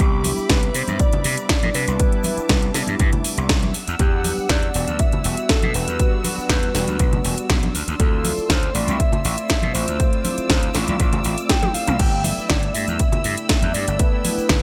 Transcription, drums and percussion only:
0.00 kick
0.24 open hi-hat, high conga, shaker
0.37 shaker
0.49 kick, snare, closed hi-hat, shaker
0.63 closed hi-hat
0.74 open hi-hat, shaker
0.88 closed hi-hat, high conga, shaker
0.99 kick, closed hi-hat, shaker
1.13 closed hi-hat, low conga
1.24 open hi-hat, shaker
1.37 closed hi-hat, shaker
1.49 kick, snare, closed hi-hat, shaker
1.63 closed hi-hat, high conga
1.74 open hi-hat, shaker
1.88 closed hi-hat, shaker
2.00 kick, closed hi-hat, shaker
2.12 closed hi-hat
2.24 open hi-hat, high conga, shaker
2.38 closed hi-hat, shaker
2.49 kick, snare, closed hi-hat, shaker
2.62 closed hi-hat
2.74 snare, open hi-hat, shaker
2.87 closed hi-hat, high conga, shaker
2.99 kick, closed hi-hat, shaker
3.13 closed hi-hat, low conga
3.24 open hi-hat, shaker
3.38 closed hi-hat, shaker
3.49 kick, snare, closed hi-hat, shaker
3.63 closed hi-hat, high conga
3.74 open hi-hat, shaker
3.88 closed hi-hat, shaker
3.99 kick, closed hi-hat, shaker
4.24 open hi-hat, high conga, shaker
4.38 shaker
4.49 kick, snare, closed hi-hat, shaker
4.63 closed hi-hat
4.74 open hi-hat, shaker
4.88 closed hi-hat, high conga, shaker
4.99 kick, closed hi-hat, shaker
5.12 closed hi-hat, low conga
5.24 open hi-hat, shaker
5.37 closed hi-hat, shaker
5.49 kick, snare, closed hi-hat, shaker
5.62 closed hi-hat, high conga
5.74 open hi-hat, shaker
5.88 closed hi-hat, shaker
5.99 kick, closed hi-hat, shaker
6.24 open hi-hat, high conga, shaker
6.38 shaker
6.49 kick, snare, closed hi-hat, shaker
6.63 closed hi-hat
6.75 snare, open hi-hat, shaker
6.88 closed hi-hat, high conga, shaker
6.99 kick, closed hi-hat, shaker
7.13 closed hi-hat, low conga
7.24 open hi-hat, shaker
7.37 closed hi-hat, shaker
7.49 kick, snare, closed hi-hat, shaker
7.63 closed hi-hat, high conga
7.75 open hi-hat, shaker
7.88 closed hi-hat, shaker
8.00 kick, closed hi-hat, shaker
8.25 open hi-hat, high conga, shaker
8.38 shaker
8.50 kick, snare, closed hi-hat, shaker
8.63 closed hi-hat
8.75 open hi-hat, shaker
8.88 closed hi-hat, high conga, shaker
9.00 kick, closed hi-hat, shaker
9.12 closed hi-hat, low conga
9.24 open hi-hat, shaker
9.37 closed hi-hat, shaker
9.49 kick, snare, closed hi-hat, shaker
9.62 closed hi-hat, high conga
9.75 open hi-hat, shaker
9.88 closed hi-hat, shaker
10.00 kick, closed hi-hat, shaker
10.13 closed hi-hat
10.24 open hi-hat, high conga, shaker
10.38 closed hi-hat, shaker
10.50 kick, snare, closed hi-hat, shaker
10.63 closed hi-hat
10.74 snare, open hi-hat, shaker
10.87 closed hi-hat, high conga, shaker
11.00 kick, closed hi-hat, shaker
11.13 closed hi-hat, low conga
11.24 open hi-hat, shaker
11.38 closed hi-hat, shaker
11.49 kick, snare, closed hi-hat, high tom, shaker
11.63 closed hi-hat, high tom, high conga
11.74 open hi-hat, shaker
11.87 closed hi-hat, mid tom, shaker
11.99 kick, closed hi-hat, crash, shaker
12.24 open hi-hat, high conga, shaker
12.38 shaker
12.49 kick, snare, closed hi-hat, shaker
12.63 closed hi-hat
12.74 open hi-hat, shaker
12.88 closed hi-hat, high conga, shaker
12.99 kick, closed hi-hat, shaker
13.12 closed hi-hat, low conga
13.24 open hi-hat, shaker
13.37 closed hi-hat, shaker
13.49 kick, snare, closed hi-hat, shaker
13.62 closed hi-hat, high conga
13.74 open hi-hat, shaker
13.88 closed hi-hat, shaker
13.99 kick, closed hi-hat, shaker
14.25 open hi-hat, high conga, shaker
14.38 shaker
14.49 kick, snare, closed hi-hat, shaker

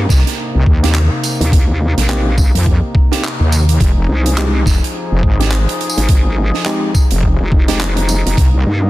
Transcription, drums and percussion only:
0.09 kick, snare, tambourine
0.18 snare
0.27 snare, closed hi-hat
0.32 snare
0.66 kick
0.84 snare, closed hi-hat
0.95 clap, closed hi-hat
1.24 closed hi-hat, tambourine
1.41 closed hi-hat
1.52 kick, closed hi-hat
1.98 snare, closed hi-hat
2.09 clap, closed hi-hat
2.38 kick, tambourine
2.55 closed hi-hat
2.57 closed hi-hat
2.63 kick, closed hi-hat
2.95 kick
3.12 snare, closed hi-hat
3.24 clap, closed hi-hat
3.52 closed hi-hat, tambourine
3.69 closed hi-hat
3.80 kick, closed hi-hat
4.26 closed hi-hat
4.37 clap, closed hi-hat
4.66 kick, snare, tambourine
4.84 closed hi-hat
5.23 kick
5.41 snare, closed hi-hat
5.52 clap, closed hi-hat
5.69 closed hi-hat
5.81 closed hi-hat
5.90 tambourine
5.98 closed hi-hat
6.09 kick, closed hi-hat
6.54 snare
6.66 clap, closed hi-hat
6.95 kick, tambourine
7.11 closed hi-hat
7.23 kick
7.52 kick
7.68 snare, closed hi-hat
7.81 clap, closed hi-hat
7.97 closed hi-hat
8.09 closed hi-hat, tambourine
8.27 closed hi-hat
8.37 kick, closed hi-hat

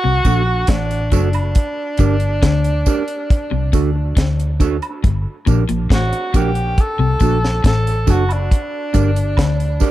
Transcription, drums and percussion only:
0.25 kick, closed hi-hat, tambourine
0.67 kick, snare, closed hi-hat
0.91 closed hi-hat
1.12 kick, closed hi-hat, tambourine
1.33 closed hi-hat, high woodblock
1.55 kick, closed hi-hat
1.97 kick, closed hi-hat, tambourine
2.20 closed hi-hat
2.42 kick, snare, closed hi-hat
2.64 closed hi-hat
2.86 kick, closed hi-hat, tambourine
3.08 closed hi-hat
3.30 kick, closed hi-hat
3.73 kick, closed hi-hat, tambourine
4.17 kick, snare, closed hi-hat
4.40 closed hi-hat
4.60 kick, closed hi-hat, tambourine
4.82 closed hi-hat, high woodblock
5.04 kick, closed hi-hat
5.47 kick, closed hi-hat, tambourine
5.69 closed hi-hat
5.90 kick, snare, closed hi-hat
6.13 closed hi-hat
6.34 kick, closed hi-hat, tambourine
6.55 closed hi-hat
6.78 kick, closed hi-hat
7.20 kick, closed hi-hat, tambourine
7.44 snare
7.64 kick, snare, closed hi-hat
7.87 closed hi-hat
8.07 kick, closed hi-hat, tambourine
8.29 closed hi-hat, high woodblock
8.51 kick, closed hi-hat
8.94 kick, closed hi-hat, tambourine
9.16 closed hi-hat
9.37 kick, snare, closed hi-hat, high woodblock
9.60 closed hi-hat
9.80 kick, closed hi-hat, tambourine

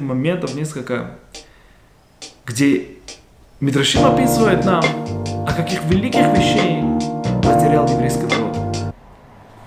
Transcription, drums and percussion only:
0.47 closed hi-hat
1.34 closed hi-hat
2.22 closed hi-hat
3.08 closed hi-hat
3.95 kick, closed hi-hat
4.39 closed hi-hat
4.62 closed hi-hat
4.82 cross-stick, closed hi-hat
5.06 closed hi-hat
5.26 closed hi-hat
5.49 kick, closed hi-hat
5.69 closed hi-hat
5.92 kick
6.12 closed hi-hat
6.35 kick, closed hi-hat
6.56 cross-stick, closed hi-hat
7.00 closed hi-hat
7.24 cross-stick, closed hi-hat
7.43 kick, closed hi-hat
7.87 closed hi-hat
8.10 closed hi-hat
8.29 cross-stick, closed hi-hat
8.53 closed hi-hat
8.73 closed hi-hat

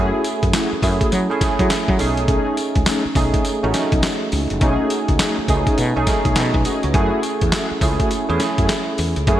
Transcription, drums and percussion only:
0.24 closed hi-hat, tambourine
0.43 kick, closed hi-hat
0.53 snare, clap, closed hi-hat, tambourine
0.82 kick, open hi-hat, tambourine
1.01 kick, closed hi-hat
1.12 closed hi-hat, tambourine
1.41 kick, snare, closed hi-hat, tambourine
1.59 kick, closed hi-hat
1.70 snare, clap, closed hi-hat, tambourine
1.88 kick
1.99 open hi-hat, tambourine
2.17 closed hi-hat
2.28 kick, closed hi-hat
2.57 closed hi-hat, tambourine
2.75 kick, closed hi-hat
2.86 snare, clap, closed hi-hat, tambourine
3.15 kick, open hi-hat, tambourine
3.34 kick, closed hi-hat
3.45 closed hi-hat, tambourine
3.74 snare, closed hi-hat, tambourine
3.92 kick, closed hi-hat
4.03 snare, clap, closed hi-hat, tambourine
4.32 open hi-hat, tambourine
4.50 closed hi-hat
4.61 kick, closed hi-hat
4.90 closed hi-hat, tambourine
5.08 kick, closed hi-hat
5.19 snare, clap, closed hi-hat, tambourine
5.48 kick, closed hi-hat, tambourine
5.67 kick, closed hi-hat
5.78 closed hi-hat, tambourine
6.07 kick, snare, closed hi-hat, tambourine
6.25 kick, closed hi-hat
6.36 snare, clap, closed hi-hat, tambourine
6.54 kick
6.65 closed hi-hat, tambourine
6.83 closed hi-hat
6.94 kick, closed hi-hat
7.23 closed hi-hat, tambourine
7.41 kick, closed hi-hat
7.52 snare, clap, closed hi-hat, tambourine
7.81 kick, open hi-hat, tambourine
8.00 kick, closed hi-hat
8.11 closed hi-hat, tambourine
8.40 snare, closed hi-hat, tambourine
8.58 kick, closed hi-hat
8.69 snare, clap, closed hi-hat, tambourine
8.98 open hi-hat, tambourine
9.16 closed hi-hat
9.27 kick, closed hi-hat

